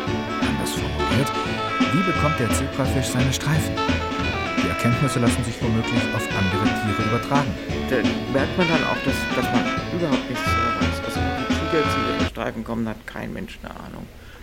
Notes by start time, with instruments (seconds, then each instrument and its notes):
0.06 upright bass A2, steel-string acoustic guitar D3 A3 D4 F#4, tenor saxophone D4, kick, ride
0.28 steel-string acoustic guitar A3 D4 F#4, tenor saxophone E4, muted upright bass stroke, snare, ride
0.40 upright bass A2, steel-string acoustic guitar D3 A3 D4 F#4, tenor saxophone D4, snare, ride
0.62 steel-string acoustic guitar A3 D4 F#4, muted upright bass stroke, ride
0.76 upright bass B2, steel-string acoustic guitar D3 A3 D4 F#4, kick, snare, ride
0.98 steel-string acoustic guitar A3 D4 F#4, tenor saxophone A4, muted upright bass stroke, ride
1.10 upright bass A2, steel-string acoustic guitar D3 A3 D4 F#4, tenor saxophone B4, kick, snare, ride
1.22 tenor saxophone A4
1.33 steel-string acoustic guitar A3 D4 F#4, tenor saxophone A4, muted upright bass stroke, snare, ride
1.45 upright bass A1, steel-string acoustic guitar A2 E3 A3 C#4 E4, tenor saxophone B4, kick, ride
1.57 tenor saxophone A4
1.68 steel-string acoustic guitar A3 C#4 E4, tenor saxophone E4, muted upright bass stroke, ride
1.80 upright bass C#2, steel-string acoustic guitar E3 A3 C#4 E4, snare, ride
2.02 upright bass D2, steel-string acoustic guitar A3 C#4 E4, snare, ride
2.15 upright bass E2, steel-string acoustic guitar A2 E3 A3 C#4 E4, kick, ride
2.37 steel-string acoustic guitar A3 C#4 E4, muted upright bass stroke, ride
2.49 upright bass E2, steel-string acoustic guitar E3 A3 C#4 E4, kick, snare, ride
2.72 steel-string acoustic guitar A3 C#4 E4, muted upright bass stroke, snare, ride
2.84 upright bass E2, steel-string acoustic guitar A2 E3 A3 C#4 E4, kick, ride
3.06 steel-string acoustic guitar A3 C#4 E4, snare, ride
3.19 upright bass E2, steel-string acoustic guitar E3 A3 C#4 E4, snare, ride
3.41 steel-string acoustic guitar A3 C#4 E4, muted upright bass stroke, snare, ride
3.53 upright bass F#2, steel-string acoustic guitar A2 E3 A3 C#4 E4, kick, snare, ride
3.75 steel-string acoustic guitar A3 C#4 E4, tenor saxophone A4, muted upright bass stroke, ride
3.88 upright bass E2, steel-string acoustic guitar E3 A3 C#4 E4, tenor saxophone B4, kick, snare, ride
4.00 tenor saxophone A4
4.10 steel-string acoustic guitar A3 C#4 E4, tenor saxophone A4, muted upright bass stroke, snare
4.19 floor tom
4.23 upright bass E1, steel-string acoustic guitar E2 B2 E3 G#3 B3 E4, tenor saxophone B4, kick, ride
4.34 tenor saxophone G4
4.44 steel-string acoustic guitar E3 G#3 B3 E4, tenor saxophone E4, snare, ride
4.57 upright bass G#1, steel-string acoustic guitar E3 G#3 B3 E4, snare, ride
4.79 upright bass A1, steel-string acoustic guitar E3 G#3 B3 E4, ride
4.91 upright bass B1, steel-string acoustic guitar E2 B2 E3 G#3 B3 E4, kick, ride
5.14 steel-string acoustic guitar E3 G#3 B3 E4, muted upright bass stroke, ride
5.26 upright bass E2, steel-string acoustic guitar E3 G#3 B3 E4, kick, snare, ride
5.48 steel-string acoustic guitar E3 G#3 B3 E4, muted upright bass stroke, snare, ride
5.61 upright bass D2, steel-string acoustic guitar D3 A3 D4 F#4, kick, ride
5.83 steel-string acoustic guitar A3 D4 F#4, tenor saxophone B4, ride
5.96 upright bass A2, steel-string acoustic guitar D3 A3 D4 F#4, snare, ride
6.18 steel-string acoustic guitar A3 D4 F#4, tenor saxophone C#5, muted upright bass stroke, ride
6.30 upright bass B2, steel-string acoustic guitar D3 A3 D4 F#4, tenor saxophone B4, kick, ride
6.52 steel-string acoustic guitar A3 D4 F#4, tenor saxophone A4, muted upright bass stroke, ride
6.64 upright bass A2, steel-string acoustic guitar D3 A3 D4 F#4, tenor saxophone F#4, kick, snare, ride
6.86 steel-string acoustic guitar A3 D4 F#4, tenor saxophone E4, muted upright bass stroke, snare, ride
6.99 upright bass A1, steel-string acoustic guitar A2 E3 A3 C#4 E4, kick, ride
7.22 steel-string acoustic guitar A3 C#4 E4, muted upright bass stroke, ride
7.34 upright bass C#2, steel-string acoustic guitar E3 A3 C#4 E4, snare, ride
7.56 upright bass D2, steel-string acoustic guitar A3 C#4 E4, ride
7.69 upright bass D2, steel-string acoustic guitar D3 A3 D4 F#4, kick, ride
7.91 steel-string acoustic guitar A3 D4 F#4, ride
8.03 upright bass A2, steel-string acoustic guitar D3 A3 D4 F#4, kick, snare, ride
8.25 steel-string acoustic guitar A3 D4 F#4, muted upright bass stroke, ride
8.38 upright bass E1, steel-string acoustic guitar E2 B2 E3 G#3 B3 E4, kick, ride
8.60 steel-string acoustic guitar E3 G#3 B3 E4, tenor saxophone B4, snare, ride
8.72 upright bass B1, steel-string acoustic guitar E3 G#3 B3 E4, snare, ride
8.94 steel-string acoustic guitar E3 G#3 B3 E4, tenor saxophone C#5, snare, ride
9.08 upright bass D2, steel-string acoustic guitar E2 B2 E3 G#3 B3 E4, tenor saxophone B4, kick, snare
9.29 steel-string acoustic guitar E3 G#3 B3 E4, tenor saxophone G4, muted upright bass stroke, snare
9.42 upright bass B1, steel-string acoustic guitar E3 G#3 B3 E4, tenor saxophone F#4, kick, snare
9.54 snare
9.64 steel-string acoustic guitar E3 G#3 B3 E4, tenor saxophone E4, snare
9.77 upright bass A1, steel-string acoustic guitar A2 E3 A3 C#4 E4, kick, ride
9.99 steel-string acoustic guitar A3 C#4 E4, muted upright bass stroke, ride
10.11 upright bass C#2, steel-string acoustic guitar E3 A3 C#4 E4, snare, ride
10.33 upright bass D2, steel-string acoustic guitar A3 C#4 E4, tenor saxophone E4, snare, ride
10.45 upright bass E2, steel-string acoustic guitar A2 E3 A3 C#4 E4, kick, snare, ride
10.68 steel-string acoustic guitar A3 C#4 E4, muted upright bass stroke, ride
10.81 upright bass E2, steel-string acoustic guitar E3 A3 C#4 E4, tenor saxophone C#4, kick, snare, ride
11.02 steel-string acoustic guitar A3 C#4 E4, tenor saxophone C#4, muted upright bass stroke, snare, ride
11.15 upright bass E2, steel-string acoustic guitar A2 E3 A3 C#4 E4, tenor saxophone B3, kick, ride
11.38 tenor saxophone A3, steel-string acoustic guitar A3 C#4 E4, muted upright bass stroke, snare, ride
11.50 upright bass E2, steel-string acoustic guitar E3 A3 C#4 E4, tenor saxophone A3, snare, ride
11.72 steel-string acoustic guitar A3 C#4 E4, muted upright bass stroke, ride
11.84 upright bass F#2, steel-string acoustic guitar A2 E3 A3 C#4 E4, kick, snare, ride
12.06 steel-string acoustic guitar A3 C#4 E4, muted upright bass stroke, ride
12.19 upright bass E2, steel-string acoustic guitar E3 A3 C#4 E4, kick, snare, ride